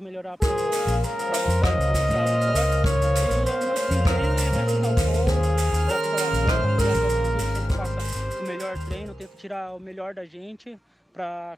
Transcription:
0.42 G#3 G#4 A#4 F6, kick, shaker
0.58 shaker
0.72 A#2, open hi-hat, shaker
0.87 A#1 C#3, shaker
1.04 A#4, shaker
1.18 F3, shaker
1.33 G#3, open hi-hat, shaker
1.48 F2, shaker
1.63 A#2 C#5 D#5, kick, cross-stick, shaker
1.78 C#2 C#3, shaker
1.94 kick, open hi-hat, shaker
2.08 A#2 F3, shaker
2.23 G#3, shaker
2.41 shaker
2.54 C#2 A#2 A#4, open hi-hat, shaker
2.69 C#3, shaker
2.84 C#5, kick, shaker
2.99 F3, shaker
3.14 G#3, open hi-hat, shaker
3.30 A#1, shaker
3.45 A#2 C5, shaker
3.60 C#3, shaker
3.75 C#5, open hi-hat, shaker
3.90 F2 F3, shaker
4.05 G#3 A#4, kick, cross-stick, shaker
4.21 C#2, shaker
4.36 A#2, open hi-hat, shaker
4.51 A#2 C#3, shaker
4.68 A#4, shaker
4.81 F3, shaker
4.96 D#2 G#3, kick, open hi-hat, shaker
5.14 shaker
5.26 A#2 D#3 C#4 G#4, kick, shaker
5.42 C#3, shaker
5.57 open hi-hat, shaker
5.72 D#2 D#3, shaker
5.87 G#3 A#4 C#5, shaker
6.04 shaker
6.17 A#2, open hi-hat, shaker
6.33 A#1 C#3, shaker
6.48 C5, kick, cross-stick, shaker
6.63 G#2 D#3
6.78 G#3 A#4, kick, open hi-hat, shaker
6.79 A#4, open hi-hat
6.82 open hi-hat
6.85 open hi-hat
6.88 open hi-hat
6.90 A#1, open hi-hat, shaker
7.08 A#2, shaker
7.23 C#3, shaker
7.38 G#1, open hi-hat, shaker
7.54 D#3, shaker
7.68 G3 G4 C5, kick, shaker
7.85 shaker
7.99 G#3 C5, open hi-hat, shaker
8.05 shaker
8.08 shaker
8.12 G#1 C3, shaker
8.16 shaker
8.31 shaker
8.44 D#3, shaker
8.60 G3, shaker
8.75 D#2, shaker
8.80 shaker
8.85 shaker
8.90 G#3 A#4, kick, shaker
8.95 shaker
9.00 shaker
9.05 C2 C3, shaker
9.20 G3, open hi-hat, shaker
9.36 D#3, shaker
9.51 G3, shaker
9.67 C2, shaker
9.73 shaker
9.78 D#2 G3, kick, shaker
9.83 shaker
9.88 shaker
9.90 shaker
9.93 D#3, shaker
9.97 G#1, shaker

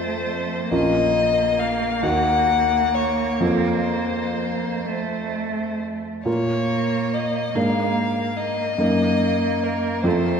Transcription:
Already playing: F2 A3 C4 F4 A4 C5
0.71 A#1 A#3 C#4 F4 A#4 D#5
1.59 F5
2.02 D#2 D#4 F#4 A#4 F#5
2.95 C#5
3.40 F2 C4 F4 A4 C5
4.86 A3
6.25 A#2 A#3 F4 A#4 C#5
7.14 D#5
7.55 G#2 A#3 D4 A#4 F5
8.37 D#5
8.78 F#2 A#3 D#4 A#4
9.64 A#4
10.04 F2 A3 C4 F4 A4 C5

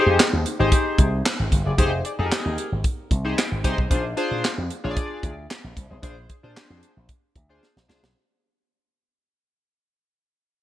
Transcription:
Already playing: D#4 G4 G#4 C5
0.06 F2
0.20 snare, clap, closed hi-hat
0.33 D#2
0.46 closed hi-hat
0.59 G#1 D#4 G4 G#4 C5
0.72 kick, closed hi-hat
0.98 C2, kick, closed hi-hat
1.26 snare, clap, closed hi-hat
1.40 G#1
1.52 G1, kick, closed hi-hat
1.66 F#1 G#4 D5
1.78 F1 D#4 G4 G#4 C5, kick, closed hi-hat
2.05 G#4 D5, closed hi-hat
2.19 F2 D#4 G4 G#4 A4
2.26 A#4
2.32 snare, clap, closed hi-hat
2.46 D#2
2.58 closed hi-hat
2.72 G#1
2.84 kick, closed hi-hat
3.11 C2, kick, closed hi-hat
3.25 D#4 G4 G#4 C5
3.38 snare, clap, closed hi-hat
3.52 G#1
3.64 C2 D#4 G4 G#4 C5, kick, closed hi-hat
3.78 B1, kick
3.90 A#1 D4 F4 G#4 C5, kick, closed hi-hat
4.17 D4 F4 G#4 C5, closed hi-hat
4.31 A#2
4.44 snare, clap, closed hi-hat
4.58 F2
4.70 closed hi-hat
4.84 A#1 D4 F4 G#4 C#5
4.91 D5
4.97 kick, closed hi-hat
5.23 D2, kick, closed hi-hat
5.50 snare, clap, closed hi-hat
5.64 A#1
5.77 C2, kick, closed hi-hat
5.90 B1 G#4 C5
6.02 A#1 D4 F4 G#4 C5, kick, closed hi-hat
6.29 G#4 C5, kick, closed hi-hat
6.43 A#2 D4 F4 G#4 C5
6.57 snare, clap, closed hi-hat
6.70 F2
6.83 closed hi-hat
6.97 A#1
7.09 kick, closed hi-hat
7.35 D2, kick, closed hi-hat
7.49 D4 F4 G#4 C5
7.63 snare
7.76 A#1, snare
7.88 C2 D4 F4 G#4 C5, snare
8.03 B1, snare

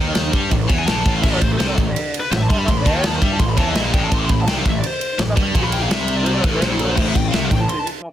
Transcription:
Already playing: D#2 D#3
0.15 snare, ride
0.32 G2 G3, kick, ride
0.50 A1 A2, kick, ride
0.68 E2 E3, kick, ride
0.79 G#5
0.86 A#1 A#2 A5, snare, ride
1.05 A1 A2, kick, ride
1.15 F5
1.22 A1 A2 E5, kick, crash
1.32 D5
1.41 A1 A2 C5, kick, ride
1.53 A4
1.58 C2 C3 C5, snare, ride
1.68 A4
1.78 A1 A2, kick, ride
1.96 ride
2.14 ride
2.20 B4
2.31 A1 A2 C5, snare, ride
2.36 E5
2.42 A5
2.48 G2 G3 C6, kick, ride
2.59 B5
2.66 A1 A2 C6, kick, ride
2.77 B5
2.85 D#2 D#3 A5, kick, ride
2.96 G5
3.04 A5, snare, ride
3.16 C5
3.21 G2 G3 E5, kick, ride
3.32 A5
3.39 A1 A2 C6, kick, ride
3.49 B5
3.57 E2 E3 A5, kick, ride
3.69 F5
3.75 A#1 A#2 E5, snare, ride
3.85 F5
3.93 A1 A2 G5, kick, ride
4.04 A5
4.11 A1 A2 C6, kick, ride
4.19 D6
4.25 C6
4.29 A1 A2 B5, kick, ride
4.41 A5
4.47 C2 C3 G5, snare, ride
4.58 F5
4.65 A1 A2 E5, kick, ride
4.78 D5
4.83 C5, ride
5.01 ride
5.19 A1 A2, snare, ride
5.36 G2 G3, kick, ride
5.54 A#1 A#2, kick, ride
5.64 B5
5.72 G5, ride
5.83 F5
5.89 C2 C3 E5, snare, ride
6.08 ride
6.16 D5
6.25 C5, ride
6.34 D5
6.44 A1 A2 B4, kick, ride
6.52 A4
6.61 A#1 A#2 C5, snare, ride
6.71 E4
6.79 A4, ride
6.90 C5
6.96 A1 A2 C5, kick, crash
7.08 E5
7.15 A1 A2 G5, kick, ride
7.28 F5
7.32 C2 C3 E5, snare, ride
7.44 F5
7.50 A1 A2 G5, kick, ride
7.61 A5
7.69 C6, ride
7.79 A5
7.87 ride

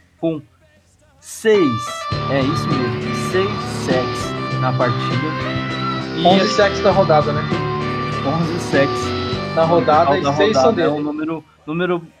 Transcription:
1.55 D5
1.88 E5
2.01 D5
2.11 D1 D2 F#3 A3 D4 F#4, kick, closed hi-hat
2.40 D1 A3, kick, closed hi-hat
2.57 kick
2.70 D1 F#4, snare, closed hi-hat
2.79 C5
3.01 D1 B3, closed hi-hat
3.06 D5
3.31 D1 A3, closed hi-hat
3.60 D1 B3, closed hi-hat
3.90 D1 F#4 D5, snare, closed hi-hat
4.20 C2 C3 E3 G3 C4 E4 G4 E5, kick, closed hi-hat
4.38 D5
4.50 C2 C3, closed hi-hat
4.80 C2 E4, closed hi-hat
5.10 C2 C5, snare, closed hi-hat
5.39 C2 G4 E5, kick, closed hi-hat
5.55 kick
5.69 C2 E4, closed hi-hat
5.98 C2 G4, closed hi-hat
6.28 C2 C5, snare, closed hi-hat
6.34 D5
6.58 E1 G4, closed hi-hat
6.63 E5
6.78 D5
6.89 D1 D2 F#3 A3 D4 F#4, kick, closed hi-hat
7.20 D1 A3, kick, closed hi-hat
7.36 kick
7.49 D1 F#4 C5, snare, closed hi-hat
7.79 D1 B3 D5, closed hi-hat
8.09 D1 A3, closed hi-hat
8.39 D1 B3, closed hi-hat
8.70 D1 F#4 D5, snare, closed hi-hat
9.00 F#1 B3 E5, closed hi-hat
9.31 G1 G2 G3 G4, kick, closed hi-hat
9.35 D5
9.61 G1 B3, closed hi-hat
9.79 C5
9.92 G1 G4, snare, closed hi-hat
10.22 G1 D4 D5, kick, closed hi-hat
10.38 kick
10.53 G1 B3, closed hi-hat
10.83 G1 D4, closed hi-hat
11.13 G1 G4, snare
11.29 high tom
11.44 G1 D4, mid tom
11.59 floor tom

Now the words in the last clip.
com seis, é isso mesmo, seis sacks na partida. E 11 sacks na rodada, né? 11 sacks. Na rodada e 6 são dele. É um número, número